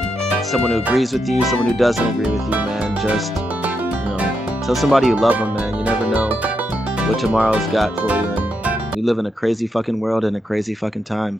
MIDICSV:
0, 0, Header, 1, 6, 480
1, 0, Start_track
1, 0, Key_signature, 0, "major"
1, 0, Tempo, 277906
1, 57, Time_signature, 4, 2, 24, 8
1, 15452, End_track
2, 0, Start_track
2, 0, Title_t, "Fiddle"
2, 0, Program_c, 0, 110
2, 0, Note_on_c, 0, 77, 100
2, 289, Note_off_c, 0, 77, 0
2, 299, Note_on_c, 0, 74, 108
2, 529, Note_on_c, 0, 75, 90
2, 555, Note_off_c, 0, 74, 0
2, 780, Note_off_c, 0, 75, 0
2, 791, Note_on_c, 0, 77, 95
2, 1447, Note_off_c, 0, 77, 0
2, 2210, Note_on_c, 0, 79, 91
2, 2412, Note_on_c, 0, 83, 102
2, 2438, Note_off_c, 0, 79, 0
2, 2679, Note_on_c, 0, 81, 94
2, 2705, Note_off_c, 0, 83, 0
2, 2901, Note_on_c, 0, 79, 84
2, 2927, Note_off_c, 0, 81, 0
2, 3394, Note_off_c, 0, 79, 0
2, 15452, End_track
3, 0, Start_track
3, 0, Title_t, "Mandolin"
3, 0, Program_c, 1, 25
3, 524, Note_on_c, 1, 59, 90
3, 531, Note_on_c, 1, 67, 93
3, 534, Note_on_c, 1, 74, 103
3, 544, Note_on_c, 1, 79, 96
3, 690, Note_off_c, 1, 59, 0
3, 693, Note_off_c, 1, 67, 0
3, 695, Note_off_c, 1, 74, 0
3, 700, Note_off_c, 1, 79, 0
3, 1475, Note_on_c, 1, 59, 89
3, 1480, Note_on_c, 1, 67, 92
3, 1490, Note_on_c, 1, 74, 101
3, 1494, Note_on_c, 1, 79, 105
3, 1644, Note_off_c, 1, 59, 0
3, 1646, Note_off_c, 1, 67, 0
3, 1651, Note_off_c, 1, 74, 0
3, 1653, Note_off_c, 1, 79, 0
3, 2431, Note_on_c, 1, 60, 89
3, 2436, Note_on_c, 1, 64, 95
3, 2444, Note_on_c, 1, 72, 93
3, 2447, Note_on_c, 1, 79, 95
3, 2600, Note_off_c, 1, 60, 0
3, 2603, Note_off_c, 1, 64, 0
3, 2607, Note_off_c, 1, 72, 0
3, 2609, Note_off_c, 1, 79, 0
3, 3389, Note_on_c, 1, 60, 88
3, 3398, Note_on_c, 1, 64, 100
3, 3406, Note_on_c, 1, 72, 103
3, 3408, Note_on_c, 1, 79, 107
3, 3558, Note_off_c, 1, 60, 0
3, 3563, Note_off_c, 1, 64, 0
3, 3567, Note_off_c, 1, 72, 0
3, 3568, Note_off_c, 1, 79, 0
3, 4348, Note_on_c, 1, 60, 89
3, 4359, Note_on_c, 1, 64, 91
3, 4364, Note_on_c, 1, 74, 88
3, 4371, Note_on_c, 1, 79, 101
3, 4517, Note_off_c, 1, 60, 0
3, 4522, Note_off_c, 1, 64, 0
3, 4525, Note_off_c, 1, 74, 0
3, 4528, Note_off_c, 1, 79, 0
3, 5313, Note_on_c, 1, 60, 92
3, 5325, Note_on_c, 1, 64, 101
3, 5328, Note_on_c, 1, 74, 104
3, 5336, Note_on_c, 1, 79, 108
3, 5479, Note_off_c, 1, 60, 0
3, 5485, Note_off_c, 1, 64, 0
3, 5486, Note_off_c, 1, 74, 0
3, 5490, Note_off_c, 1, 79, 0
3, 6271, Note_on_c, 1, 57, 91
3, 6279, Note_on_c, 1, 65, 91
3, 6284, Note_on_c, 1, 72, 95
3, 6291, Note_on_c, 1, 79, 96
3, 6437, Note_off_c, 1, 57, 0
3, 6442, Note_off_c, 1, 65, 0
3, 6444, Note_off_c, 1, 72, 0
3, 6447, Note_off_c, 1, 79, 0
3, 7225, Note_on_c, 1, 57, 93
3, 7234, Note_on_c, 1, 65, 92
3, 7236, Note_on_c, 1, 72, 99
3, 7242, Note_on_c, 1, 79, 113
3, 7394, Note_off_c, 1, 57, 0
3, 7399, Note_off_c, 1, 65, 0
3, 7400, Note_off_c, 1, 72, 0
3, 7403, Note_off_c, 1, 79, 0
3, 8201, Note_on_c, 1, 60, 85
3, 8208, Note_on_c, 1, 64, 87
3, 8212, Note_on_c, 1, 74, 95
3, 8221, Note_on_c, 1, 79, 96
3, 8363, Note_off_c, 1, 60, 0
3, 8366, Note_off_c, 1, 64, 0
3, 8369, Note_off_c, 1, 74, 0
3, 8373, Note_off_c, 1, 79, 0
3, 9166, Note_on_c, 1, 60, 85
3, 9171, Note_on_c, 1, 64, 94
3, 9177, Note_on_c, 1, 74, 93
3, 9187, Note_on_c, 1, 79, 105
3, 9326, Note_off_c, 1, 60, 0
3, 9329, Note_off_c, 1, 64, 0
3, 9332, Note_off_c, 1, 74, 0
3, 9337, Note_off_c, 1, 79, 0
3, 10121, Note_on_c, 1, 59, 94
3, 10130, Note_on_c, 1, 67, 91
3, 10139, Note_on_c, 1, 74, 89
3, 10144, Note_on_c, 1, 79, 99
3, 10284, Note_off_c, 1, 59, 0
3, 10289, Note_off_c, 1, 67, 0
3, 10293, Note_off_c, 1, 74, 0
3, 10296, Note_off_c, 1, 79, 0
3, 11084, Note_on_c, 1, 59, 93
3, 11090, Note_on_c, 1, 67, 98
3, 11097, Note_on_c, 1, 74, 108
3, 11099, Note_on_c, 1, 79, 91
3, 11247, Note_off_c, 1, 59, 0
3, 11250, Note_off_c, 1, 67, 0
3, 11254, Note_off_c, 1, 74, 0
3, 11255, Note_off_c, 1, 79, 0
3, 12035, Note_on_c, 1, 60, 80
3, 12046, Note_on_c, 1, 64, 90
3, 12052, Note_on_c, 1, 74, 94
3, 12056, Note_on_c, 1, 79, 97
3, 12204, Note_off_c, 1, 60, 0
3, 12209, Note_off_c, 1, 64, 0
3, 12213, Note_off_c, 1, 74, 0
3, 12215, Note_off_c, 1, 79, 0
3, 13000, Note_on_c, 1, 60, 96
3, 13006, Note_on_c, 1, 64, 102
3, 13015, Note_on_c, 1, 74, 100
3, 13019, Note_on_c, 1, 79, 99
3, 13168, Note_off_c, 1, 60, 0
3, 13171, Note_off_c, 1, 64, 0
3, 13175, Note_off_c, 1, 74, 0
3, 13178, Note_off_c, 1, 79, 0
3, 13967, Note_on_c, 1, 57, 92
3, 13972, Note_on_c, 1, 65, 100
3, 13980, Note_on_c, 1, 72, 100
3, 13984, Note_on_c, 1, 79, 101
3, 14132, Note_off_c, 1, 57, 0
3, 14135, Note_off_c, 1, 65, 0
3, 14139, Note_off_c, 1, 72, 0
3, 14141, Note_off_c, 1, 79, 0
3, 14914, Note_on_c, 1, 57, 98
3, 14923, Note_on_c, 1, 65, 98
3, 14932, Note_on_c, 1, 72, 99
3, 14936, Note_on_c, 1, 79, 108
3, 15087, Note_off_c, 1, 57, 0
3, 15092, Note_off_c, 1, 65, 0
3, 15096, Note_off_c, 1, 72, 0
3, 15098, Note_off_c, 1, 79, 0
3, 15452, End_track
4, 0, Start_track
4, 0, Title_t, "Five-string banjo"
4, 0, Program_c, 2, 105
4, 539, Note_on_c, 2, 55, 62
4, 548, Note_on_c, 2, 59, 59
4, 552, Note_on_c, 2, 62, 64
4, 647, Note_off_c, 2, 55, 0
4, 650, Note_off_c, 2, 59, 0
4, 653, Note_off_c, 2, 62, 0
4, 1496, Note_on_c, 2, 55, 70
4, 1504, Note_on_c, 2, 59, 67
4, 1507, Note_on_c, 2, 62, 72
4, 1605, Note_off_c, 2, 55, 0
4, 1605, Note_off_c, 2, 59, 0
4, 1609, Note_off_c, 2, 62, 0
4, 2447, Note_on_c, 2, 55, 62
4, 2460, Note_on_c, 2, 64, 65
4, 2463, Note_on_c, 2, 60, 65
4, 2560, Note_off_c, 2, 55, 0
4, 2562, Note_off_c, 2, 60, 0
4, 2564, Note_off_c, 2, 64, 0
4, 3413, Note_on_c, 2, 55, 64
4, 3421, Note_on_c, 2, 60, 67
4, 3421, Note_on_c, 2, 64, 65
4, 3520, Note_off_c, 2, 55, 0
4, 3522, Note_off_c, 2, 60, 0
4, 3524, Note_off_c, 2, 64, 0
4, 3879, Note_on_c, 2, 55, 78
4, 4135, Note_on_c, 2, 60, 59
4, 4360, Note_on_c, 2, 76, 107
4, 4602, Note_off_c, 2, 76, 0
4, 4609, Note_on_c, 2, 62, 62
4, 4856, Note_off_c, 2, 55, 0
4, 4862, Note_on_c, 2, 69, 89
4, 5109, Note_off_c, 2, 69, 0
4, 5117, Note_on_c, 2, 67, 84
4, 5276, Note_off_c, 2, 62, 0
4, 5342, Note_on_c, 2, 64, 75
4, 5343, Note_off_c, 2, 67, 0
4, 5565, Note_off_c, 2, 64, 0
4, 5577, Note_on_c, 2, 55, 52
4, 5800, Note_off_c, 2, 55, 0
4, 5807, Note_on_c, 2, 55, 77
4, 6052, Note_on_c, 2, 69, 102
4, 6269, Note_off_c, 2, 69, 0
4, 6290, Note_on_c, 2, 69, 109
4, 6539, Note_off_c, 2, 69, 0
4, 6546, Note_on_c, 2, 65, 62
4, 6553, Note_off_c, 2, 60, 0
4, 6598, Note_off_c, 2, 55, 0
4, 6787, Note_on_c, 2, 67, 78
4, 7007, Note_off_c, 2, 67, 0
4, 7016, Note_on_c, 2, 60, 61
4, 7204, Note_off_c, 2, 65, 0
4, 7257, Note_on_c, 2, 67, 62
4, 7502, Note_on_c, 2, 55, 61
4, 7679, Note_off_c, 2, 60, 0
4, 7725, Note_off_c, 2, 55, 0
4, 7731, Note_on_c, 2, 55, 79
4, 7976, Note_on_c, 2, 62, 57
4, 8208, Note_on_c, 2, 50, 57
4, 8447, Note_off_c, 2, 55, 0
4, 8454, Note_on_c, 2, 55, 78
4, 8691, Note_on_c, 2, 69, 87
4, 8743, Note_off_c, 2, 67, 0
4, 8886, Note_off_c, 2, 50, 0
4, 8937, Note_on_c, 2, 67, 62
4, 9142, Note_off_c, 2, 62, 0
4, 9149, Note_on_c, 2, 72, 108
4, 9183, Note_off_c, 2, 69, 0
4, 9415, Note_on_c, 2, 60, 58
4, 9632, Note_off_c, 2, 72, 0
4, 9638, Note_on_c, 2, 71, 86
4, 9646, Note_off_c, 2, 60, 0
4, 9874, Note_off_c, 2, 71, 0
4, 9897, Note_on_c, 2, 62, 54
4, 10137, Note_on_c, 2, 50, 57
4, 10370, Note_off_c, 2, 55, 0
4, 10377, Note_on_c, 2, 55, 72
4, 10563, Note_off_c, 2, 62, 0
4, 10629, Note_on_c, 2, 71, 94
4, 10813, Note_off_c, 2, 50, 0
4, 10875, Note_off_c, 2, 71, 0
4, 10895, Note_on_c, 2, 74, 102
4, 11104, Note_off_c, 2, 74, 0
4, 11125, Note_on_c, 2, 74, 111
4, 11355, Note_off_c, 2, 67, 0
4, 11363, Note_off_c, 2, 74, 0
4, 11379, Note_on_c, 2, 71, 89
4, 11576, Note_off_c, 2, 71, 0
4, 11610, Note_on_c, 2, 69, 94
4, 11662, Note_off_c, 2, 55, 0
4, 11846, Note_off_c, 2, 69, 0
4, 11857, Note_on_c, 2, 67, 85
4, 12027, Note_off_c, 2, 67, 0
4, 12047, Note_on_c, 2, 67, 55
4, 12322, Note_on_c, 2, 72, 80
4, 12528, Note_off_c, 2, 72, 0
4, 12531, Note_on_c, 2, 55, 64
4, 12779, Note_on_c, 2, 60, 65
4, 13001, Note_off_c, 2, 67, 0
4, 13008, Note_on_c, 2, 67, 60
4, 13251, Note_off_c, 2, 55, 0
4, 13258, Note_on_c, 2, 55, 55
4, 13480, Note_off_c, 2, 60, 0
4, 13487, Note_on_c, 2, 60, 65
4, 13777, Note_on_c, 2, 72, 110
4, 13984, Note_off_c, 2, 72, 0
4, 13991, Note_on_c, 2, 69, 95
4, 14043, Note_off_c, 2, 55, 0
4, 14043, Note_off_c, 2, 67, 0
4, 14218, Note_off_c, 2, 69, 0
4, 14225, Note_on_c, 2, 65, 62
4, 14453, Note_off_c, 2, 65, 0
4, 14460, Note_on_c, 2, 72, 87
4, 14691, Note_off_c, 2, 72, 0
4, 14701, Note_on_c, 2, 55, 65
4, 14938, Note_on_c, 2, 65, 59
4, 15192, Note_on_c, 2, 67, 58
4, 15412, Note_off_c, 2, 65, 0
4, 15452, Note_off_c, 2, 55, 0
4, 15452, Note_off_c, 2, 60, 0
4, 15452, Note_off_c, 2, 67, 0
4, 15452, End_track
5, 0, Start_track
5, 0, Title_t, "Steel-string acoustic guitar"
5, 0, Program_c, 3, 25
5, 51, Note_on_c, 3, 43, 87
5, 520, Note_on_c, 3, 50, 96
5, 537, Note_on_c, 3, 55, 97
5, 550, Note_on_c, 3, 59, 95
5, 564, Note_on_c, 3, 67, 93
5, 965, Note_off_c, 3, 43, 0
5, 983, Note_off_c, 3, 50, 0
5, 992, Note_off_c, 3, 55, 0
5, 998, Note_off_c, 3, 59, 0
5, 1006, Note_off_c, 3, 67, 0
5, 1008, Note_on_c, 3, 45, 90
5, 1466, Note_off_c, 3, 45, 0
5, 1496, Note_on_c, 3, 47, 88
5, 1944, Note_off_c, 3, 47, 0
5, 1951, Note_on_c, 3, 48, 93
5, 2437, Note_on_c, 3, 52, 88
5, 2447, Note_on_c, 3, 55, 96
5, 2465, Note_on_c, 3, 60, 100
5, 2475, Note_on_c, 3, 64, 96
5, 2657, Note_off_c, 3, 64, 0
5, 2678, Note_on_c, 3, 64, 62
5, 2681, Note_off_c, 3, 52, 0
5, 2687, Note_off_c, 3, 55, 0
5, 2689, Note_off_c, 3, 60, 0
5, 2709, Note_on_c, 3, 60, 52
5, 2872, Note_off_c, 3, 48, 0
5, 2909, Note_off_c, 3, 64, 0
5, 2920, Note_on_c, 3, 43, 87
5, 2925, Note_off_c, 3, 60, 0
5, 3380, Note_on_c, 3, 52, 91
5, 3400, Note_on_c, 3, 55, 93
5, 3407, Note_on_c, 3, 60, 94
5, 3422, Note_on_c, 3, 64, 96
5, 3628, Note_off_c, 3, 64, 0
5, 3632, Note_off_c, 3, 52, 0
5, 3642, Note_off_c, 3, 55, 0
5, 3645, Note_off_c, 3, 60, 0
5, 3649, Note_on_c, 3, 64, 60
5, 3687, Note_on_c, 3, 60, 52
5, 3836, Note_off_c, 3, 43, 0
5, 3874, Note_off_c, 3, 64, 0
5, 3878, Note_on_c, 3, 48, 90
5, 3893, Note_off_c, 3, 60, 0
5, 4356, Note_on_c, 3, 52, 86
5, 4369, Note_on_c, 3, 55, 93
5, 4386, Note_on_c, 3, 62, 89
5, 4396, Note_on_c, 3, 64, 94
5, 4595, Note_off_c, 3, 64, 0
5, 4599, Note_off_c, 3, 52, 0
5, 4606, Note_off_c, 3, 55, 0
5, 4614, Note_off_c, 3, 62, 0
5, 4615, Note_on_c, 3, 64, 56
5, 4653, Note_on_c, 3, 62, 52
5, 4794, Note_off_c, 3, 48, 0
5, 4836, Note_off_c, 3, 64, 0
5, 4854, Note_on_c, 3, 43, 87
5, 4855, Note_off_c, 3, 62, 0
5, 5311, Note_on_c, 3, 52, 88
5, 5331, Note_on_c, 3, 55, 87
5, 5333, Note_on_c, 3, 62, 98
5, 5350, Note_on_c, 3, 64, 99
5, 5762, Note_off_c, 3, 43, 0
5, 5774, Note_off_c, 3, 52, 0
5, 5784, Note_off_c, 3, 55, 0
5, 5785, Note_off_c, 3, 62, 0
5, 5794, Note_off_c, 3, 64, 0
5, 5807, Note_on_c, 3, 41, 84
5, 6259, Note_on_c, 3, 53, 90
5, 6280, Note_on_c, 3, 55, 89
5, 6292, Note_on_c, 3, 60, 88
5, 6298, Note_on_c, 3, 65, 100
5, 6494, Note_off_c, 3, 65, 0
5, 6510, Note_off_c, 3, 53, 0
5, 6515, Note_on_c, 3, 65, 57
5, 6521, Note_off_c, 3, 55, 0
5, 6526, Note_off_c, 3, 60, 0
5, 6549, Note_on_c, 3, 60, 48
5, 6719, Note_off_c, 3, 41, 0
5, 6746, Note_off_c, 3, 65, 0
5, 6755, Note_on_c, 3, 45, 93
5, 6763, Note_off_c, 3, 60, 0
5, 7231, Note_on_c, 3, 53, 88
5, 7251, Note_on_c, 3, 55, 103
5, 7258, Note_on_c, 3, 60, 100
5, 7273, Note_on_c, 3, 65, 104
5, 7673, Note_off_c, 3, 45, 0
5, 7694, Note_off_c, 3, 53, 0
5, 7704, Note_off_c, 3, 55, 0
5, 7708, Note_off_c, 3, 60, 0
5, 7715, Note_off_c, 3, 65, 0
5, 7728, Note_on_c, 3, 48, 90
5, 8208, Note_on_c, 3, 52, 89
5, 8224, Note_on_c, 3, 55, 92
5, 8239, Note_on_c, 3, 62, 101
5, 8247, Note_on_c, 3, 64, 102
5, 8440, Note_off_c, 3, 64, 0
5, 8445, Note_off_c, 3, 52, 0
5, 8453, Note_off_c, 3, 55, 0
5, 8460, Note_off_c, 3, 62, 0
5, 8461, Note_on_c, 3, 64, 63
5, 8505, Note_on_c, 3, 62, 47
5, 8640, Note_off_c, 3, 48, 0
5, 8679, Note_off_c, 3, 64, 0
5, 8701, Note_off_c, 3, 62, 0
5, 8715, Note_on_c, 3, 47, 83
5, 9157, Note_off_c, 3, 47, 0
5, 9176, Note_on_c, 3, 45, 87
5, 9628, Note_off_c, 3, 45, 0
5, 9656, Note_on_c, 3, 43, 93
5, 10125, Note_on_c, 3, 50, 89
5, 10140, Note_on_c, 3, 55, 100
5, 10156, Note_on_c, 3, 59, 104
5, 10168, Note_on_c, 3, 67, 92
5, 10567, Note_off_c, 3, 43, 0
5, 10584, Note_off_c, 3, 50, 0
5, 10592, Note_off_c, 3, 55, 0
5, 10599, Note_off_c, 3, 59, 0
5, 10605, Note_off_c, 3, 67, 0
5, 10607, Note_on_c, 3, 45, 83
5, 11065, Note_off_c, 3, 45, 0
5, 11088, Note_on_c, 3, 47, 84
5, 11547, Note_off_c, 3, 47, 0
5, 11576, Note_on_c, 3, 48, 88
5, 12044, Note_on_c, 3, 52, 91
5, 12055, Note_on_c, 3, 55, 92
5, 12071, Note_on_c, 3, 62, 98
5, 12085, Note_on_c, 3, 64, 100
5, 12271, Note_off_c, 3, 64, 0
5, 12287, Note_off_c, 3, 52, 0
5, 12292, Note_on_c, 3, 64, 66
5, 12293, Note_off_c, 3, 55, 0
5, 12301, Note_off_c, 3, 62, 0
5, 12332, Note_on_c, 3, 62, 45
5, 12489, Note_off_c, 3, 48, 0
5, 12519, Note_off_c, 3, 64, 0
5, 12529, Note_on_c, 3, 43, 89
5, 12539, Note_off_c, 3, 62, 0
5, 13001, Note_on_c, 3, 52, 86
5, 13017, Note_on_c, 3, 55, 87
5, 13033, Note_on_c, 3, 62, 104
5, 13037, Note_on_c, 3, 64, 98
5, 13243, Note_off_c, 3, 64, 0
5, 13247, Note_off_c, 3, 52, 0
5, 13255, Note_off_c, 3, 55, 0
5, 13263, Note_off_c, 3, 62, 0
5, 13263, Note_on_c, 3, 64, 64
5, 13304, Note_on_c, 3, 62, 50
5, 13447, Note_off_c, 3, 43, 0
5, 13486, Note_off_c, 3, 64, 0
5, 13490, Note_on_c, 3, 41, 89
5, 13507, Note_off_c, 3, 62, 0
5, 13955, Note_on_c, 3, 53, 94
5, 13970, Note_on_c, 3, 55, 101
5, 13988, Note_on_c, 3, 60, 100
5, 13999, Note_on_c, 3, 65, 113
5, 14190, Note_off_c, 3, 65, 0
5, 14205, Note_off_c, 3, 53, 0
5, 14210, Note_on_c, 3, 65, 58
5, 14212, Note_off_c, 3, 55, 0
5, 14221, Note_off_c, 3, 60, 0
5, 14250, Note_on_c, 3, 60, 50
5, 14409, Note_off_c, 3, 41, 0
5, 14441, Note_off_c, 3, 65, 0
5, 14441, Note_on_c, 3, 45, 87
5, 14461, Note_off_c, 3, 60, 0
5, 14907, Note_off_c, 3, 45, 0
5, 14924, Note_on_c, 3, 47, 91
5, 15389, Note_off_c, 3, 47, 0
5, 15452, End_track
6, 0, Start_track
6, 0, Title_t, "Upright bass"
6, 0, Program_c, 4, 32
6, 31, Note_on_c, 4, 43, 102
6, 620, Note_off_c, 4, 43, 0
6, 998, Note_on_c, 4, 38, 86
6, 1584, Note_off_c, 4, 38, 0
6, 1957, Note_on_c, 4, 36, 93
6, 2543, Note_off_c, 4, 36, 0
6, 2918, Note_on_c, 4, 31, 88
6, 3503, Note_off_c, 4, 31, 0
6, 3866, Note_on_c, 4, 36, 97
6, 4455, Note_off_c, 4, 36, 0
6, 4832, Note_on_c, 4, 31, 85
6, 5419, Note_off_c, 4, 31, 0
6, 5789, Note_on_c, 4, 41, 102
6, 6377, Note_off_c, 4, 41, 0
6, 6754, Note_on_c, 4, 36, 87
6, 7341, Note_off_c, 4, 36, 0
6, 7723, Note_on_c, 4, 36, 94
6, 8307, Note_off_c, 4, 36, 0
6, 8682, Note_on_c, 4, 31, 82
6, 9267, Note_off_c, 4, 31, 0
6, 9641, Note_on_c, 4, 31, 93
6, 10227, Note_off_c, 4, 31, 0
6, 10600, Note_on_c, 4, 38, 94
6, 11188, Note_off_c, 4, 38, 0
6, 11557, Note_on_c, 4, 36, 96
6, 12146, Note_off_c, 4, 36, 0
6, 12519, Note_on_c, 4, 31, 93
6, 13108, Note_off_c, 4, 31, 0
6, 13476, Note_on_c, 4, 41, 104
6, 13775, Note_off_c, 4, 41, 0
6, 13967, Note_on_c, 4, 41, 87
6, 14380, Note_off_c, 4, 41, 0
6, 14450, Note_on_c, 4, 40, 89
6, 14862, Note_off_c, 4, 40, 0
6, 14937, Note_on_c, 4, 38, 96
6, 15347, Note_off_c, 4, 38, 0
6, 15452, End_track
0, 0, End_of_file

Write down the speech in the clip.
someone who agrees with you, someone who doesn't agree with you, man. Just, you know, tell somebody you love them, man. You never know what tomorrow's got for you. And we live in a crazy fucking world and a crazy fucking time.